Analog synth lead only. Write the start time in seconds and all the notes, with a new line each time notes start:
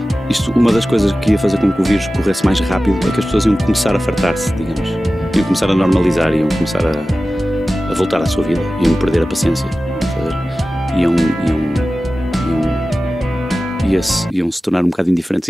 0.12 C5
0.70 E5
0.99 D5
1.28 E5
2.45 B4
2.87 A4
3.04 E5
3.59 D5
3.91 B4
4.78 A4
5.35 D5
5.63 C5
7.12 B4
7.71 E5
8.27 D5
8.57 B4
9.42 C5
10.01 E5
10.61 G5
10.89 E5
11.77 B4
12.33 E5
12.90 D5
13.20 B4
14.09 C5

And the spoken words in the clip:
isto, uma das coisas que ia fazer com que o vírus corresse mais rápido é que as pessoas iam começar a fartar-se, digamos. Uhum. Iam começar a normalizar, iam começar a, a, voltar à sua vida, iam perder a paciência, saber? Iam, iam, iam, iam, se, iam se tornar um bocado indiferentes.